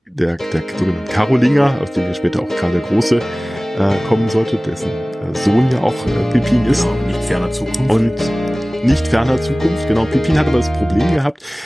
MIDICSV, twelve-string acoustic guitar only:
0, 0, Header, 1, 2, 480
1, 0, Start_track
1, 0, Key_signature, -4, "major"
1, 0, Tempo, 709220
1, 256, Time_signature, 4, 2, 24, 8
1, 7566, End_track
2, 0, Start_track
2, 0, Title_t, "Twelve-string acoustic guitar"
2, 0, Program_c, 0, 25
2, 266, Note_on_c, 0, 56, 57
2, 268, Note_on_c, 0, 60, 60
2, 274, Note_on_c, 0, 63, 58
2, 274, Note_on_c, 0, 70, 69
2, 489, Note_off_c, 0, 56, 0
2, 496, Note_off_c, 0, 60, 0
2, 497, Note_on_c, 0, 56, 45
2, 500, Note_off_c, 0, 63, 0
2, 503, Note_off_c, 0, 70, 0
2, 504, Note_on_c, 0, 60, 49
2, 508, Note_on_c, 0, 63, 44
2, 511, Note_on_c, 0, 70, 49
2, 722, Note_off_c, 0, 56, 0
2, 728, Note_off_c, 0, 60, 0
2, 730, Note_off_c, 0, 63, 0
2, 730, Note_off_c, 0, 70, 0
2, 730, Note_on_c, 0, 56, 58
2, 736, Note_on_c, 0, 60, 66
2, 738, Note_on_c, 0, 63, 58
2, 738, Note_on_c, 0, 70, 70
2, 969, Note_off_c, 0, 56, 0
2, 972, Note_off_c, 0, 60, 0
2, 974, Note_off_c, 0, 63, 0
2, 977, Note_on_c, 0, 56, 46
2, 978, Note_off_c, 0, 70, 0
2, 980, Note_on_c, 0, 60, 48
2, 982, Note_on_c, 0, 63, 59
2, 986, Note_on_c, 0, 70, 55
2, 1081, Note_off_c, 0, 70, 0
2, 1087, Note_off_c, 0, 63, 0
2, 1089, Note_on_c, 0, 70, 40
2, 1094, Note_off_c, 0, 60, 0
2, 1096, Note_on_c, 0, 63, 38
2, 1097, Note_off_c, 0, 56, 0
2, 1102, Note_on_c, 0, 60, 32
2, 1319, Note_off_c, 0, 70, 0
2, 1323, Note_off_c, 0, 63, 0
2, 1327, Note_on_c, 0, 70, 43
2, 1331, Note_off_c, 0, 60, 0
2, 1332, Note_on_c, 0, 63, 36
2, 1339, Note_on_c, 0, 60, 38
2, 1685, Note_off_c, 0, 60, 0
2, 1688, Note_off_c, 0, 63, 0
2, 1690, Note_on_c, 0, 56, 65
2, 1693, Note_off_c, 0, 70, 0
2, 1693, Note_on_c, 0, 60, 74
2, 1697, Note_on_c, 0, 63, 69
2, 1701, Note_on_c, 0, 70, 68
2, 1920, Note_off_c, 0, 56, 0
2, 1925, Note_off_c, 0, 60, 0
2, 1928, Note_on_c, 0, 56, 45
2, 1929, Note_off_c, 0, 63, 0
2, 1933, Note_off_c, 0, 70, 0
2, 1933, Note_on_c, 0, 60, 54
2, 1937, Note_on_c, 0, 63, 48
2, 1941, Note_on_c, 0, 70, 58
2, 2036, Note_off_c, 0, 70, 0
2, 2044, Note_on_c, 0, 70, 45
2, 2046, Note_off_c, 0, 63, 0
2, 2049, Note_off_c, 0, 60, 0
2, 2054, Note_off_c, 0, 56, 0
2, 2054, Note_on_c, 0, 63, 42
2, 2058, Note_on_c, 0, 60, 36
2, 2165, Note_off_c, 0, 60, 0
2, 2167, Note_on_c, 0, 48, 62
2, 2168, Note_on_c, 0, 41, 62
2, 2170, Note_off_c, 0, 63, 0
2, 2170, Note_on_c, 0, 51, 68
2, 2171, Note_on_c, 0, 57, 65
2, 2172, Note_off_c, 0, 70, 0
2, 2173, Note_on_c, 0, 60, 57
2, 2176, Note_on_c, 0, 69, 69
2, 2396, Note_off_c, 0, 51, 0
2, 2399, Note_off_c, 0, 57, 0
2, 2403, Note_off_c, 0, 60, 0
2, 2404, Note_on_c, 0, 51, 49
2, 2406, Note_off_c, 0, 69, 0
2, 2407, Note_on_c, 0, 57, 49
2, 2412, Note_on_c, 0, 60, 44
2, 2413, Note_off_c, 0, 48, 0
2, 2414, Note_off_c, 0, 41, 0
2, 2414, Note_on_c, 0, 69, 56
2, 2638, Note_off_c, 0, 51, 0
2, 2638, Note_on_c, 0, 41, 69
2, 2640, Note_off_c, 0, 57, 0
2, 2640, Note_off_c, 0, 69, 0
2, 2641, Note_on_c, 0, 48, 58
2, 2642, Note_off_c, 0, 60, 0
2, 2646, Note_on_c, 0, 51, 66
2, 2648, Note_on_c, 0, 57, 64
2, 2648, Note_on_c, 0, 69, 66
2, 2650, Note_on_c, 0, 60, 64
2, 2884, Note_off_c, 0, 51, 0
2, 2889, Note_off_c, 0, 57, 0
2, 2890, Note_off_c, 0, 41, 0
2, 2891, Note_off_c, 0, 48, 0
2, 2891, Note_off_c, 0, 60, 0
2, 2892, Note_on_c, 0, 51, 52
2, 2895, Note_off_c, 0, 69, 0
2, 2897, Note_on_c, 0, 57, 53
2, 2900, Note_on_c, 0, 60, 55
2, 2904, Note_on_c, 0, 69, 58
2, 3005, Note_off_c, 0, 69, 0
2, 3009, Note_off_c, 0, 60, 0
2, 3013, Note_off_c, 0, 57, 0
2, 3013, Note_on_c, 0, 69, 42
2, 3015, Note_off_c, 0, 51, 0
2, 3017, Note_on_c, 0, 60, 42
2, 3021, Note_on_c, 0, 57, 38
2, 3023, Note_on_c, 0, 51, 36
2, 3243, Note_off_c, 0, 69, 0
2, 3251, Note_off_c, 0, 60, 0
2, 3251, Note_on_c, 0, 69, 43
2, 3258, Note_off_c, 0, 51, 0
2, 3258, Note_off_c, 0, 57, 0
2, 3259, Note_on_c, 0, 60, 37
2, 3266, Note_on_c, 0, 51, 37
2, 3266, Note_on_c, 0, 57, 40
2, 3610, Note_off_c, 0, 51, 0
2, 3611, Note_off_c, 0, 57, 0
2, 3613, Note_off_c, 0, 60, 0
2, 3613, Note_off_c, 0, 69, 0
2, 3615, Note_on_c, 0, 41, 71
2, 3618, Note_on_c, 0, 51, 67
2, 3619, Note_on_c, 0, 48, 69
2, 3620, Note_on_c, 0, 57, 70
2, 3621, Note_on_c, 0, 60, 80
2, 3621, Note_on_c, 0, 69, 69
2, 3854, Note_off_c, 0, 51, 0
2, 3857, Note_off_c, 0, 57, 0
2, 3858, Note_off_c, 0, 41, 0
2, 3860, Note_off_c, 0, 48, 0
2, 3861, Note_off_c, 0, 60, 0
2, 3861, Note_off_c, 0, 69, 0
2, 3862, Note_on_c, 0, 51, 49
2, 3865, Note_on_c, 0, 57, 45
2, 3869, Note_on_c, 0, 60, 51
2, 3878, Note_on_c, 0, 69, 49
2, 3973, Note_off_c, 0, 69, 0
2, 3979, Note_off_c, 0, 60, 0
2, 3982, Note_off_c, 0, 51, 0
2, 3982, Note_on_c, 0, 69, 46
2, 3983, Note_off_c, 0, 57, 0
2, 3987, Note_on_c, 0, 60, 38
2, 3994, Note_on_c, 0, 57, 42
2, 3997, Note_on_c, 0, 51, 35
2, 4102, Note_off_c, 0, 69, 0
2, 4105, Note_off_c, 0, 60, 0
2, 4107, Note_off_c, 0, 51, 0
2, 4108, Note_off_c, 0, 57, 0
2, 4109, Note_on_c, 0, 46, 64
2, 4109, Note_on_c, 0, 53, 58
2, 4112, Note_on_c, 0, 56, 61
2, 4113, Note_on_c, 0, 62, 69
2, 4116, Note_on_c, 0, 68, 66
2, 4338, Note_off_c, 0, 53, 0
2, 4346, Note_off_c, 0, 46, 0
2, 4346, Note_on_c, 0, 53, 50
2, 4347, Note_off_c, 0, 56, 0
2, 4347, Note_off_c, 0, 62, 0
2, 4349, Note_off_c, 0, 68, 0
2, 4354, Note_on_c, 0, 56, 59
2, 4358, Note_on_c, 0, 62, 57
2, 4362, Note_on_c, 0, 68, 56
2, 4577, Note_off_c, 0, 56, 0
2, 4579, Note_off_c, 0, 53, 0
2, 4580, Note_on_c, 0, 46, 67
2, 4581, Note_off_c, 0, 62, 0
2, 4582, Note_off_c, 0, 68, 0
2, 4585, Note_on_c, 0, 56, 73
2, 4587, Note_on_c, 0, 53, 66
2, 4589, Note_on_c, 0, 62, 76
2, 4591, Note_on_c, 0, 68, 71
2, 4813, Note_off_c, 0, 53, 0
2, 4818, Note_off_c, 0, 56, 0
2, 4821, Note_off_c, 0, 46, 0
2, 4821, Note_on_c, 0, 53, 54
2, 4824, Note_off_c, 0, 68, 0
2, 4826, Note_off_c, 0, 62, 0
2, 4826, Note_on_c, 0, 56, 51
2, 4832, Note_on_c, 0, 62, 60
2, 4832, Note_on_c, 0, 68, 59
2, 4939, Note_off_c, 0, 68, 0
2, 4941, Note_off_c, 0, 53, 0
2, 4944, Note_off_c, 0, 56, 0
2, 4947, Note_off_c, 0, 62, 0
2, 4947, Note_on_c, 0, 68, 47
2, 4955, Note_on_c, 0, 62, 38
2, 4958, Note_on_c, 0, 56, 36
2, 5176, Note_off_c, 0, 68, 0
2, 5184, Note_on_c, 0, 68, 42
2, 5188, Note_off_c, 0, 62, 0
2, 5190, Note_off_c, 0, 56, 0
2, 5195, Note_on_c, 0, 62, 45
2, 5201, Note_on_c, 0, 56, 40
2, 5541, Note_off_c, 0, 56, 0
2, 5542, Note_on_c, 0, 46, 70
2, 5542, Note_on_c, 0, 53, 76
2, 5543, Note_off_c, 0, 62, 0
2, 5543, Note_off_c, 0, 68, 0
2, 5550, Note_on_c, 0, 56, 79
2, 5551, Note_on_c, 0, 62, 84
2, 5552, Note_on_c, 0, 68, 81
2, 5775, Note_off_c, 0, 53, 0
2, 5779, Note_off_c, 0, 56, 0
2, 5782, Note_off_c, 0, 46, 0
2, 5784, Note_off_c, 0, 62, 0
2, 5784, Note_on_c, 0, 53, 53
2, 5787, Note_off_c, 0, 68, 0
2, 5787, Note_on_c, 0, 56, 55
2, 5792, Note_on_c, 0, 62, 54
2, 5798, Note_on_c, 0, 68, 51
2, 5901, Note_off_c, 0, 68, 0
2, 5903, Note_off_c, 0, 53, 0
2, 5904, Note_off_c, 0, 56, 0
2, 5904, Note_off_c, 0, 62, 0
2, 5909, Note_on_c, 0, 68, 44
2, 5912, Note_on_c, 0, 62, 46
2, 5918, Note_on_c, 0, 56, 38
2, 6018, Note_off_c, 0, 68, 0
2, 6019, Note_on_c, 0, 51, 65
2, 6022, Note_off_c, 0, 56, 0
2, 6024, Note_on_c, 0, 58, 71
2, 6025, Note_off_c, 0, 62, 0
2, 6026, Note_on_c, 0, 68, 67
2, 6028, Note_on_c, 0, 63, 69
2, 6245, Note_off_c, 0, 51, 0
2, 6253, Note_off_c, 0, 58, 0
2, 6253, Note_on_c, 0, 51, 46
2, 6254, Note_off_c, 0, 63, 0
2, 6256, Note_off_c, 0, 68, 0
2, 6261, Note_on_c, 0, 58, 59
2, 6262, Note_on_c, 0, 63, 54
2, 6264, Note_on_c, 0, 68, 65
2, 6487, Note_off_c, 0, 51, 0
2, 6491, Note_off_c, 0, 58, 0
2, 6495, Note_on_c, 0, 51, 63
2, 6497, Note_off_c, 0, 63, 0
2, 6499, Note_on_c, 0, 58, 60
2, 6502, Note_off_c, 0, 68, 0
2, 6505, Note_on_c, 0, 63, 72
2, 6510, Note_on_c, 0, 68, 80
2, 6725, Note_off_c, 0, 51, 0
2, 6729, Note_off_c, 0, 58, 0
2, 6731, Note_off_c, 0, 63, 0
2, 6733, Note_on_c, 0, 51, 52
2, 6738, Note_on_c, 0, 58, 61
2, 6739, Note_off_c, 0, 68, 0
2, 6739, Note_on_c, 0, 63, 58
2, 6747, Note_on_c, 0, 68, 59
2, 6840, Note_off_c, 0, 68, 0
2, 6847, Note_off_c, 0, 63, 0
2, 6848, Note_on_c, 0, 68, 48
2, 6854, Note_off_c, 0, 58, 0
2, 6855, Note_on_c, 0, 63, 47
2, 6857, Note_off_c, 0, 51, 0
2, 6863, Note_on_c, 0, 58, 36
2, 6962, Note_off_c, 0, 58, 0
2, 6964, Note_off_c, 0, 63, 0
2, 6969, Note_on_c, 0, 55, 70
2, 6970, Note_on_c, 0, 51, 54
2, 6970, Note_on_c, 0, 58, 71
2, 6973, Note_on_c, 0, 63, 66
2, 6974, Note_off_c, 0, 68, 0
2, 6978, Note_on_c, 0, 65, 65
2, 7078, Note_off_c, 0, 65, 0
2, 7085, Note_off_c, 0, 63, 0
2, 7086, Note_on_c, 0, 65, 55
2, 7093, Note_on_c, 0, 63, 45
2, 7094, Note_off_c, 0, 51, 0
2, 7094, Note_off_c, 0, 55, 0
2, 7095, Note_off_c, 0, 58, 0
2, 7102, Note_on_c, 0, 58, 35
2, 7442, Note_off_c, 0, 58, 0
2, 7442, Note_off_c, 0, 63, 0
2, 7442, Note_on_c, 0, 51, 69
2, 7443, Note_off_c, 0, 65, 0
2, 7448, Note_on_c, 0, 55, 71
2, 7450, Note_on_c, 0, 58, 72
2, 7450, Note_on_c, 0, 63, 71
2, 7451, Note_on_c, 0, 65, 76
2, 7566, Note_off_c, 0, 51, 0
2, 7566, Note_off_c, 0, 55, 0
2, 7566, Note_off_c, 0, 58, 0
2, 7566, Note_off_c, 0, 63, 0
2, 7566, Note_off_c, 0, 65, 0
2, 7566, End_track
0, 0, End_of_file